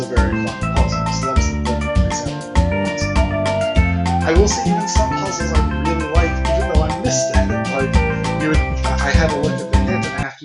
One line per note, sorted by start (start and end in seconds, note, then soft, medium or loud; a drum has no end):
0.00 0.16 C3 medium
0.00 1.37 G3 medium
0.00 1.33 E4 medium
0.00 0.46 G4 medium
0.00 1.02 C5 medium
0.00 closed hi-hat soft
0.17 0.30 G2 medium
0.17 0.76 C3 medium
0.17 kick medium
0.17 cross-stick medium
0.17 closed hi-hat soft
0.17 low agogo medium
0.17 shekere medium
0.32 0.44 A2 medium
0.32 0.46 C5 medium
0.47 1.33 G4 medium
0.47 0.61 C5 medium
0.47 closed hi-hat soft
0.47 muted conga soft
0.47 low conga medium
0.47 shekere medium
0.61 1.22 A1 medium
0.61 0.76 E5 medium
0.61 closed hi-hat soft
0.77 1.07 A#2 medium
0.77 0.91 C5 medium
0.77 kick medium
0.77 cross-stick medium
0.77 closed hi-hat medium
0.77 high conga medium
0.77 low agogo medium
0.77 shekere medium
0.92 1.05 E5 medium
1.06 1.37 C3 medium
1.06 1.21 C5 medium
1.06 closed hi-hat soft
1.06 low agogo medium
1.06 shekere medium
1.22 1.36 E5 medium
1.22 closed hi-hat soft
1.36 1.85 D2 loud
1.36 2.55 D3 medium
1.36 1.50 A#4 medium
1.36 kick medium
1.36 closed hi-hat soft
1.36 muted conga soft
1.36 shekere loud
1.65 3.15 A#3 medium
1.65 1.81 D5 medium
1.65 cross-stick medium
1.65 closed hi-hat soft
1.65 low agogo medium
1.65 shekere medium
1.81 1.95 D5 medium
1.81 2.30 D5 medium
1.81 closed hi-hat soft
1.95 2.08 G1 medium
1.95 3.45 D4 medium
1.95 kick medium
1.95 closed hi-hat soft
1.95 high conga medium
1.95 shekere medium
2.11 cross-stick medium
2.11 low agogo medium
2.26 2.38 D3 medium
2.26 2.86 F4 medium
2.26 2.55 C5 medium
2.26 closed hi-hat soft
2.26 muted conga soft
2.26 shekere medium
2.41 closed hi-hat medium
2.55 2.68 F2 medium
2.55 3.74 D3 medium
2.55 3.12 D5 loud
2.55 kick medium
2.55 cross-stick medium
2.55 closed hi-hat medium
2.55 low agogo medium
2.55 shekere medium
2.71 2.83 G2 medium
2.71 2.85 A#4 medium
2.85 3.73 F4 medium
2.85 3.00 A#4 medium
2.85 closed hi-hat medium
2.85 muted conga soft
2.85 high conga medium
2.85 shekere medium
3.01 3.61 G1 medium
3.01 3.15 D5 medium
3.01 closed hi-hat soft
3.16 3.72 A#3 medium
3.16 3.30 A#4 medium
3.16 3.25 E5 medium
3.16 kick loud
3.16 cross-stick medium
3.16 closed hi-hat medium
3.16 high conga medium
3.16 low agogo medium
3.16 shekere medium
3.24 3.33 F5 medium
3.31 3.44 D5 medium
3.31 3.79 E5 medium
3.45 3.72 D4 medium
3.45 3.59 A#4 medium
3.45 cross-stick medium
3.45 closed hi-hat medium
3.45 low agogo medium
3.45 shekere medium
3.61 3.74 F5 medium
3.61 closed hi-hat medium
3.75 4.24 F2 medium
3.75 6.11 F3 medium
3.75 4.05 A3 medium
3.75 4.37 C4 medium
3.75 4.66 F4 medium
3.75 3.90 A4 medium
3.75 6.16 A4 medium
3.75 4.08 F5 loud
3.75 kick loud
3.75 closed hi-hat medium
3.75 shekere medium
4.06 5.56 A3 medium
4.06 4.66 G5 loud
4.06 cross-stick medium
4.06 closed hi-hat medium
4.06 low agogo medium
4.06 shekere medium
4.21 4.35 C5 medium
4.21 closed hi-hat medium
4.35 4.48 D2 medium
4.35 5.86 C4 medium
4.35 kick medium
4.35 closed hi-hat soft
4.35 high conga medium
4.35 shekere medium
4.50 cross-stick medium
4.50 low agogo medium
4.65 4.78 F3 medium
4.65 5.25 F4 medium
4.65 5.23 A5 loud
4.65 closed hi-hat medium
4.65 muted conga soft
4.65 high conga medium
4.65 shekere medium
4.80 closed hi-hat soft
4.95 5.08 C2 medium
4.95 6.12 C3 medium
4.95 kick medium
4.95 cross-stick medium
4.95 closed hi-hat medium
4.95 muted conga soft
4.95 low agogo medium
4.95 shekere medium
5.10 5.23 D3 medium
5.10 5.24 A4 medium
5.25 6.12 F4 medium
5.25 5.39 A4 medium
5.25 closed hi-hat medium
5.25 muted conga soft
5.25 low conga medium
5.25 shekere medium
5.40 6.01 D2 medium
5.40 5.54 C5 medium
5.40 closed hi-hat medium
5.55 5.68 A4 medium
5.55 kick medium
5.55 cross-stick medium
5.55 closed hi-hat medium
5.55 high conga medium
5.55 low agogo medium
5.55 shekere medium
5.71 5.84 C5 medium
5.85 6.17 C4 soft
5.85 5.99 A4 medium
5.85 closed hi-hat soft
5.85 low agogo medium
5.85 shekere medium
6.00 6.14 C5 medium
6.00 closed hi-hat medium
6.15 6.63 C2 medium
6.15 7.35 C3 medium
6.15 6.46 G3 medium
6.15 6.76 E4 medium
6.15 6.29 G4 medium
6.15 7.06 G4 medium
6.15 kick medium
6.15 closed hi-hat medium
6.15 muted conga soft
6.15 shekere loud
6.19 8.52 C5 medium
6.45 7.93 G3 medium
6.45 6.63 E5 loud
6.45 cross-stick medium
6.45 closed hi-hat soft
6.45 low agogo medium
6.45 shekere medium
6.60 6.74 C5 medium
6.60 7.08 G5 loud
6.60 closed hi-hat medium
6.75 6.87 A1 medium
6.75 8.24 E4 medium
6.75 kick medium
6.75 closed hi-hat soft
6.75 high conga medium
6.75 shekere medium
6.90 cross-stick medium
6.90 low agogo medium
7.04 7.17 C3 medium
7.04 7.65 G4 medium
7.04 7.35 E5 loud
7.04 closed hi-hat soft
7.04 shekere medium
7.19 closed hi-hat soft
7.34 7.47 G2 medium
7.34 8.51 C3 medium
7.34 7.42 E5 loud
7.34 kick medium
7.34 cross-stick medium
7.34 closed hi-hat medium
7.34 low agogo medium
7.34 shekere medium
7.50 7.62 A2 medium
7.50 7.63 G4 medium
7.50 7.64 D5 medium
7.65 7.78 G4 medium
7.65 8.51 G4 medium
7.65 7.98 C5 medium
7.65 closed hi-hat medium
7.65 muted conga soft
7.65 high conga medium
7.65 shekere medium
7.79 8.40 A1 medium
7.79 7.93 C5 medium
7.79 closed hi-hat soft
7.94 8.83 G3 medium
7.94 8.08 G4 medium
7.94 8.25 A#4 medium
7.94 kick medium
7.94 cross-stick medium
7.94 closed hi-hat soft
7.94 high conga medium
7.94 low agogo medium
7.94 shekere loud
8.10 8.23 C5 medium
8.24 8.51 E4 medium
8.24 8.38 G4 medium
8.24 10.23 C5 medium
8.24 cross-stick medium
8.24 closed hi-hat medium
8.24 low agogo medium
8.24 shekere medium
8.40 8.53 C5 medium
8.40 closed hi-hat medium
8.54 9.02 C2 medium
8.54 9.73 C3 medium
8.54 8.68 G4 medium
8.54 kick loud
8.54 closed hi-hat medium
8.54 muted conga soft
8.54 shekere loud
8.83 10.23 G3 medium
8.83 cross-stick medium
8.83 closed hi-hat medium
8.83 low agogo medium
8.83 shekere medium
8.99 9.12 C5 medium
8.99 closed hi-hat medium
9.14 9.26 A1 medium
9.14 10.02 E4 medium
9.14 kick medium
9.14 closed hi-hat medium
9.14 high conga medium
9.14 shekere loud
9.29 cross-stick medium
9.29 low agogo medium
9.43 9.55 C3 medium
9.43 closed hi-hat medium
9.43 muted conga soft
9.43 high conga medium
9.43 shekere medium
9.58 closed hi-hat medium
9.73 9.86 G2 medium
9.73 10.23 C3 medium
9.73 kick loud
9.73 cross-stick medium
9.73 closed hi-hat medium
9.73 low agogo medium
9.73 shekere loud
9.88 10.00 A2 medium
9.88 10.02 G4 medium
10.03 10.17 G4 medium
10.03 muted steel-string acoustic guitar stroke medium
10.03 closed hi-hat medium
10.03 muted conga soft
10.03 low conga medium
10.03 shekere medium
10.18 10.23 A1 medium
10.18 10.23 G4 soft
10.18 10.23 C5 medium
10.18 closed hi-hat soft